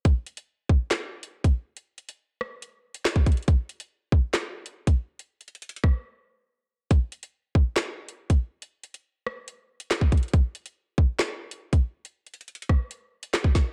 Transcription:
\new DrumStaff \with { instrumentName = "Drums" } \drummode { \time 4/4 \tempo 4 = 140 <hh bd>8 hh16 hh16 r8 bd8 <hc hh sn>8. hh16 r16 <hh bd>8. | hh8 hh16 hh16 r8 ss8 hh8. hh16 <hc hh sn>16 bd16 <hh bd>32 hh32 hh32 hh32 | <hh bd>8 hh16 hh16 r8 bd8 <hc hh sn>8. hh16 r16 <hh bd>8. | \tuplet 3/2 { hh16 r16 r16 hh16 hh16 hh16 hh16 hh16 hh16 <bd ss>16 r16 r16 } r4 r4 |
<hh bd>8 hh16 hh16 r8 bd8 <hc hh sn>8. hh16 r16 <hh bd>8. | hh8 hh16 hh16 r8 ss8 hh8. hh16 <hc hh sn>16 bd16 <hh bd>32 hh32 hh32 hh32 | <hh bd>8 hh16 hh16 r8 bd8 <hc hh sn>8. hh16 r16 <hh bd>8. | \tuplet 3/2 { hh16 r16 r16 hh16 hh16 hh16 hh16 hh16 hh16 <bd ss>16 r16 r16 } hh8. hh16 <hc hh sn>16 bd16 <hh bd sn>8 | }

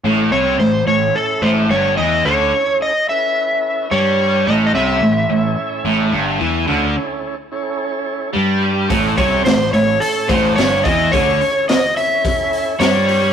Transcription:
<<
  \new Staff \with { instrumentName = "Electric slide guitar" } { \time 4/4 \key a \mixolydian \tempo 4 = 108 r8 cis''8 c''8 cis''8 a'8 c''8 cis''8 dis''8 | cis''4 dis''8 e''4. cis''4 | dis''16. dis''32 e''2. r8 | r1 |
r8 cis''8 c''8 cis''8 a'8 c''8 cis''8 dis''8 | cis''4 dis''8 e''4. cis''4 | }
  \new Staff \with { instrumentName = "Tonewheel organ" } { \time 4/4 \key a \mixolydian <cis' e' a' cis''>8 <cis' e' a' cis''>8 r8 <cis' e' a' e''>4. r4 | <cis' e' a' cis''>8 <cis' e' a' cis''>8 r8 <cis' e' a' b'>4. r4 | <cis' e' a' e''>8 <cis' e' a' cis''>8 r8 <cis' e' a' cis''>4. r4 | <cis' e' a' e''>8 <cis' e' a' cis''>8 r8 <cis' e' a' cis''>4. r4 |
<cis' e' a' cis''>8 <cis' e' a' cis''>8 r8 <cis' e' a' cis''>4. r4 | <cis' e' a' cis''>8 <cis' e' a' cis''>8 r8 <cis' e' a' cis''>4. r4 | }
  \new Staff \with { instrumentName = "Distorted electric guitar" } { \clef bass \time 4/4 \key a \mixolydian a,8 c8 a,8 a,8 r8 a,8 g,8 e8 | d8 r2 r8 g4 | a,8 c8 a,8 a,8 r8 a,8 g,8 e8 | d8 r2 r8 g4 |
a,8 c8 a,8 a,8 r8 a,8 g,8 e8 | d8 r2 r8 g4 | }
  \new Staff \with { instrumentName = "Picked electric bass" } { \clef bass \time 4/4 \key a \mixolydian a,,8 c,8 a,,8 a,,8 r8 a,,8 g,,8 e,8 | d,8 r2 r8 g,4 | a,,8 c,8 a,,8 a,,8 r8 a,,8 g,,8 e,8 | d,8 r2 r8 g,4 |
a,,8 c,8 a,,8 a,,8 r8 a,,8 g,,8 e,8 | d,8 r2 r8 g,4 | }
  \new DrumStaff \with { instrumentName = "Drums" } \drummode { \time 4/4 r4 r4 r4 r4 | r4 r4 r4 r4 | r4 r4 r4 r4 | r4 r4 r4 r4 |
<hho bd>8 <hho bd>8 <hho sn>16 sn16 hho8 hho8 <hho bd>8 <hho sn>8 <hho bd>8 | <hho bd>8 hho8 <hho sn>8 hho8 <hho bd>8 hho8 <hho sn>8 hho8 | }
>>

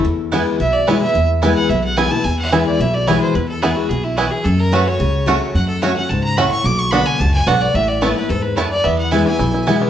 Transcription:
<<
  \new Staff \with { instrumentName = "Fiddle" } { \time 4/4 \key e \mixolydian \tempo 4 = 218 r2 e''8 d''8 cis''8 e''8~ | e''8 r4 fis''8 e''8 fis''8 gis''8 a''8 | gis''8 fis''8 e''8 d''8 e''8 d''8 cis''8 c''8 | b'8 a'8 gis'8 fis'8 gis'8 e'8 fis'8 gis'8 |
a'8 bes'8 b'8 cis''4. r4 | fis''8 a'8 cis''8 fis''8 a''8 bes''8 b''8 cis'''8 | d'''8 cis'''8 b''8 gis''8 a''8 gis''8 fis''8 d''8 | e''8 d''8 cis''8 b'8 a'8 b'8 cis''8 d''8 |
e''8 fis''8 gis''8 gis''4. r4 | }
  \new Staff \with { instrumentName = "Mandolin" } { \time 4/4 \key e \mixolydian r4 <b e' b' gis''>8 r4. <b e' b' gis''>8 r8 | r4 <b e' b' gis''>8 r4. <b e' b' gis''>8 r8 | r4 <b e' b' gis''>8 r4. <b e' b' gis''>8 r8 | r4 <b e' b' gis''>8 r4. <b e' b' gis''>8 r8 |
r4 <a fis' cis'' fis''>8 r4. <a fis' cis'' fis''>8 r8 | r4 <a fis' cis'' fis''>8 r4. <a fis' cis'' fis''>8 r8 | r4 <b fis' d'' fis''>8 r4. <b fis' d'' fis''>8 r8 | r4 <b e' b' a''>8 r4. <b e' b' a''>8 r8 |
r4 <b e' b' gis''>8 r4. <b e' b' gis''>8 r8 | }
  \new Staff \with { instrumentName = "Five-string banjo" } { \time 4/4 \key e \mixolydian r4 <b e'>8 r4. <b e'>8 r8 | r4 <b e'>8 r4. <b e'>8 r8 | r4 <b e'>8 r4. <b e'>8 r8 | r4 <b e'>8 r4. <b e'>8 r8 |
r4 <a cis' fis'>8 r4. <a cis' fis'>8 r8 | r4 <a cis' fis'>8 r4. <a cis' fis'>8 r8 | r4 <b d' fis'>8 r4. <b d' fis'>8 r8 | r4 <a e'>8 r4. <a e'>8 r8 |
b4 e'8 e8 e'8 e'8 b8 e8 | }
  \new Staff \with { instrumentName = "Steel-string acoustic guitar" } { \clef bass \time 4/4 \key e \mixolydian << { r4 <e gis b e'>4 r4 <e gis b e'>8 <b e'>8 | r4 <e gis b e'>4 r4 <e gis b e'>8 <b e'>8 | r4 <e gis b e'>4 r4 <e gis b e'>4 | r4 <e gis b e'>4 r2 |
r4 <fis a cis' fis'>4 r4 <fis a cis' fis'>4 | r4 <fis a cis' fis'>8 <cis' fis'>8 r2 | r4 <d b d' fis'>4 r2 | r4 <e a b e'>8 <b e'>8 r2 |
r4 <e gis b e'>8 <b e'>8 r4 <e gis b e'>4 | } \\ { e,2 b,2 | e,2 b,2 | e,2 b,2 | e,2 b,4 e,4 |
fis,2 cis2 | fis,2 gis,4 a,4 | b,2 fis,4 gis,4 | a,2 gis,4 fis,4 |
e,2 b,2 | } >> }
  \new Staff \with { instrumentName = "Upright bass" } { \clef bass \time 4/4 \key e \mixolydian e,2 b,,2 | e,2 b,,2 | e,2 b,,2 | e,2 b,,2 |
fis,2 cis,2 | fis,2 cis,2 | b,,2 cis,4 b,,4 | a,,2 e,2 |
e,2 b,,2 | }
>>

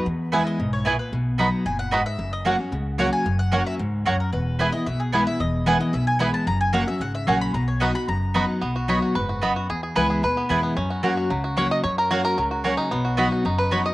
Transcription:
<<
  \new Staff \with { instrumentName = "Mandolin" } { \time 4/4 \key b \major \tempo 4 = 224 r4 e''8 dis''4 cis''4 b'8 | r2 gis''8 fis''4 e''8~ | e''8 dis''8 r2 ais''8 gis''8~ | gis''8 fis''4 e''8 r4 cis''8 ais'8 |
b'4. dis''8 e''8 gis'8 b'8 e''8 | dis''4 fis''8 dis''8 e''8 gis''8 b''8 a''8 | ais''8 gis''8 fis''8 e''8 fis''8 e''8 gis''8 b''8 | ais''8 cis''8 fis''8 b''8 ais''4.~ ais''16 r16 |
r1 | r1 | r1 | r1 |
r1 | }
  \new Staff \with { instrumentName = "Mandolin" } { \time 4/4 \key b \major r4 <b e' b' gis''>8 r4. <b e' b' gis''>8 r8 | r4 <b fis' dis'' b''>8 r4. <b fis' dis'' b''>8 r8 | r4 <ais fis' cis'' fis''>8 r4. <ais fis' cis'' fis''>8 r8 | r4 <ais fis' cis'' fis''>8 r4. <ais fis' cis'' fis''>8 r8 |
r4 <b e' b' gis''>8 r4. <b e' b' gis''>8 r8 | r4 <b e' b' gis''>8 r4. <b e' b' gis''>8 r8 | r4 <ais fis' cis'' fis''>8 r4. <ais fis' cis'' fis''>8 r8 | r4 <b fis' dis'' b''>8 r4. <b fis' dis'' b''>8 r8 |
r4 <b fis' dis'' b''>8 r4. <b fis' dis'' b''>8 r8 | r4 <b e' b' gis''>8 r4. <b e' b' gis''>8 r8 | r4 <ais fis' cis'' fis''>8 r4. <ais fis' cis'' fis''>8 r8 | r4 <ais fis' cis'' fis''>8 r4. <ais fis' cis'' fis''>8 r8 |
r4 <b fis' dis'' b''>8 r4. <b fis' dis'' b''>8 r8 | }
  \new Staff \with { instrumentName = "Five-string banjo" } { \time 4/4 \key b \major << { r4 <b e' gis'>8 r4. <b e' gis'>8 r8 | r4 <b dis' fis'>8 r4. <b dis' fis'>8 r8 | r4 <cis' fis'>8 r4. <cis' fis'>8 r8 | r4 <cis' fis'>8 r4. <cis' fis'>8 r8 |
r4 <b e' gis'>8 r4. <b e' gis'>8 r8 | r4 <b e' gis'>8 r4. <b e' gis'>8 r8 | r4 <cis' fis'>8 r4. <cis' fis'>8 r8 | r4 <b dis' fis'>8 r4. <b dis' fis'>8 r8 |
r4 cis''4 b'2 | gis'4 b'4 b'4. r8 | r2. cis''8 dis''8 | cis''8 ais'8 fis'8 ais'4. r8 dis'8~ |
dis'4 fis'8 r4 b'8 cis''8 dis''8 | } \\ { r1 | r1 | r1 | r1 |
r1 | r1 | r1 | r1 |
b8 fis'4 fis'4 fis'8 b8 fis'8 | r8 gis'4 gis'4 b8 gis'8 b8 | cis'8 fis'8 fis'8 fis'8 fis8 fis'4. | r2 fis8 fis'8 cis'4 |
b8 fis'4 fis'8 dis'4. r8 | } >> }
  \new Staff \with { instrumentName = "Steel-string acoustic guitar" } { \time 4/4 \key b \major << { r4 <e gis b e'>4 r2 | r4 <fis b dis' fis'>4 r2 | r4 <fis ais cis' fis'>8 <cis' fis'>8 r4 <fis ais cis' fis'>4 | r4 <fis ais cis' fis'>4 r2 |
r4 <e gis b e'>8 <b e'>8 r4 <e gis b e'>8 <b e'>8 | r4 <e gis b e'>8 <b e'>8 r4 <e gis b e'>4 | r4 <fis ais cis' fis'>8 <cis' fis'>8 r4 <fis ais cis' fis'>4 | r4 <fis b dis' fis'>8 <dis' fis'>8 r4 <fis b dis' fis'>4 |
r4 <fis b dis' fis'>4 r2 | r4 <e gis b e'>4 r4 <e gis b e'>4 | r4 <fis ais cis' fis'>4 r4 <fis ais cis' fis'>4 | r4 <fis ais cis' fis'>4 r4 <fis ais cis' fis'>4 |
r4 <fis b dis' fis'>4 r4 <fis b dis' fis'>4 | } \\ { e,2 gis,4 ais,4 | b,2 ais,4 gis,4 | fis,2 cis2 | fis,2 gis,4 fis,4 |
e,2 b,2 | e,2 b,2 | fis,2 cis2 | b,2 fis,2 |
b,2 gis,4 fis,4 | e,2 b,2 | fis,2 cis2 | fis,2 cis2 |
b,2 fis,2 | } >> }
  \new Staff \with { instrumentName = "Upright bass" } { \clef bass \time 4/4 \key b \major e,2 b,,2 | b,,2 fis,,2 | fis,,2 cis,2 | fis,,2 cis,2 |
e,,2 b,,2 | e,,2 b,,2 | fis,,2 gis,,4 ais,,4 | b,,2 fis,,2 |
b,,2 fis,,2 | e,4 cis,4 dis,4 e,4 | fis,2 cis,2 | fis,2 cis,2 |
b,,2 fis,,2 | }
>>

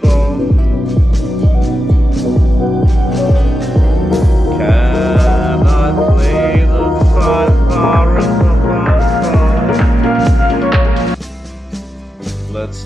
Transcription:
<<
  \new Staff \with { instrumentName = "Soft synth lead" } { \time 4/4 \key ces \lydian \tempo 4 = 129 r2. dis''16 fis''16 fis''16 r16 | r4. fis''16 fis''16 r16 fis''16 r16 cis''16 cis''16 r8. | r2. ees''16 ges''16 ges''16 r16 | r8. ees''16 r8 ees''16 r4. r16 bes'16 bes'16 |
r2. ees''16 f''16 f''16 r16 | r4. f''16 f''16 r16 f''16 r16 des''16 des''16 r8. | }
  \new Staff \with { instrumentName = "Grand piano" } { \time 4/4 \key ces \lydian <b, fis cis' dis' b'>16 r8 <b, fis cis' dis' b'>8. <b, fis cis' dis' b'>8 r8 <b, fis cis' dis' b'>8. <b, fis cis' dis' b'>16 r8 | <b, fis cis' dis' b'>16 r8 <b, fis cis' dis' b'>8. <b, fis cis' dis' b'>8 r8 <b, fis cis' dis' b'>8. <b, fis cis' dis' b'>16 r8 | <ges ees' f' bes'>16 r8 <ges ees' f' bes'>8. <ges ees' f' bes'>8 r8 <ges ees' f' bes'>8. <ges ees' f' bes'>16 r8 | <ges ees' f' bes'>16 r8 <ges ees' f' bes'>8. <ges ees' f' bes'>8 r8 <ges ees' f' bes'>8. <ges ees' f' bes'>16 r8 |
<bes, aes des' f' bes'>16 r8 <bes, aes des' f' bes'>8. <bes, aes des' f' bes'>8 r8 <bes, aes des' f' bes'>8. <bes, aes des' f' bes'>16 r8 | <bes, aes des' f' bes'>16 r8 <bes, aes des' f' bes'>8. <bes, aes des' f' bes'>8 r8 <bes, aes des' f' bes'>8. <bes, aes des' f' bes'>16 r8 | }
  \new Staff \with { instrumentName = "Analog synth pad" } { \clef bass \time 4/4 \key ces \lydian << { <b, fis dis'>1~ | <b, fis dis'>1 | <ees, ees f'>1~ | <ees, ees f'>1 |
<bes, f des'>1~ | <bes, f des'>1 | } \\ { cis'1~ | cis'1 | r1 | r1 |
aes1 | bes1 | } >> }
  \new DrumStaff \with { instrumentName = "Drums" } \drummode { \time 4/4 <hh bd>16 hh16 hh16 hh16 <hh bd>8 hh16 hh16 <hh bd>8 hh16 hh16 <hh bd>16 hh16 hh16 hh16 | <hh bd>16 hh16 hh16 hh16 <hh bd>8 hh16 hh16 <hh bd>8 hh16 hh16 <hh bd>16 hh16 hh16 hh16 | <hh bd>16 hh16 hh16 hh16 <hh bd>8 hh16 hh16 <hh bd>8 hh16 hh16 <hh bd>16 hh16 hh16 hh16 | <hh bd>16 hh16 hh16 hh16 <hh bd>16 hh16 hh16 hh16 <hh bd>8 hh16 hh16 <hh bd>16 hh16 hh16 hh16 |
<hh bd>16 hh16 hho16 hh16 <hc hh bd>8 <hc hho>16 hh16 <hh bd>8 hho16 hh16 <hc hh bd>16 hh16 hho16 hh16 | <hh bd>16 hh16 hho16 hh16 <hc hh bd>8 hho16 hh16 <hh bd>8 hho16 hh16 <hc hh bd>16 hh16 hho16 hh16 | }
>>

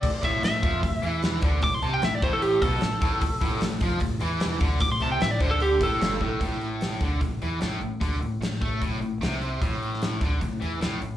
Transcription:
<<
  \new Staff \with { instrumentName = "Lead electric guitar" } { \time 4/4 \key a \minor \tempo 4 = 150 d''8 e''8 e''2 r4 | d'''16 c'''16 a''16 g''16 e''16 d''16 c''16 a'16 g'8 a'4.~ | a'4. r2 r8 | d'''16 c'''16 a''16 g''16 e''16 d''16 c''16 a'16 g'8 a'4. |
r1 | r1 | r1 | }
  \new Staff \with { instrumentName = "Distorted electric guitar" } { \clef bass \time 4/4 \key a \minor r8 a,8 a,8 f8 a,8 e4 d8 | a,8 c8 a,8 a,4 b,8 a,8 a,8 | r8 a,8 a,8 f8 a,8 e4 d8 | a,8 c8 a,8 d4 a,8 g,8 a,8 |
a,4. d8 a,8 e8 a,8 a,8 | d8 a,8 a,8 a8 a,8 a,8 c4 | a,4. d8 a,8 e8 a,8 a,8 | }
  \new Staff \with { instrumentName = "Overdriven electric guitar" } { \clef bass \time 4/4 \key a \minor r8 a,8 a,8 f8 a,8 e4 d8 | a,8 c8 a,8 a,4 b,8 a,8 a,8 | r8 a,8 a,8 f8 a,8 e4 d8 | a,8 c8 a,8 d4 a,8 g,8 a,8 |
a,4. d8 a,8 e8 a,8 a,8 | d8 a,8 a,8 a8 a,8 a,8 c4 | a,4. d8 a,8 e8 a,8 a,8 | }
  \new Staff \with { instrumentName = "Fingered electric bass" } { \clef bass \time 4/4 \key a \minor r8 a,,8 a,,8 f,8 a,,8 e,4 d,8 | a,,8 c,8 a,,8 a,,4 b,,8 a,,8 a,,8 | r8 a,,8 a,,8 f,8 a,,8 e,4 d,8 | a,,8 c,8 a,,8 d,4 a,,8 g,,8 a,,8 |
a,,4. d,8 a,,8 e,8 a,,8 a,,8 | d,8 a,,8 a,,8 a,8 a,,8 a,,8 c,4 | a,,4. d,8 a,,8 e,8 a,,8 a,,8 | }
  \new DrumStaff \with { instrumentName = "Drums" } \drummode { \time 4/4 <cymc hho bd>8 <hho bd>8 <hho sn>8 <hho bd>8 <hho bd>8 hho8 <hho sn>8 <hho bd>8 | <hho bd>8 hho8 <hho sn>8 <hho bd>8 hho8 <hho bd>8 <hho sn>8 <hho bd>8 | <hho bd>8 <hho bd>8 <hho sn>8 <hho bd>8 <hho bd>8 hho8 <hho sn>8 <hho bd>8 | <hho bd>8 hho8 <hho sn>8 <hho bd>8 hho8 <hho bd>8 <hho sn>8 bd8 |
<hho bd>8 hho8 <hho sn>16 sn16 <hho bd>8 <hho bd>8 hho8 <hho sn>8 hho8 | <hho bd>8 hho8 <hho sn>16 sn16 <hho bd>8 <hho bd>8 hho8 <hho sn>8 hho8 | <hho bd>8 hho16 sn16 <hho sn>8 <hho bd>8 <hho bd>8 hho8 <hho sn>8 hho8 | }
>>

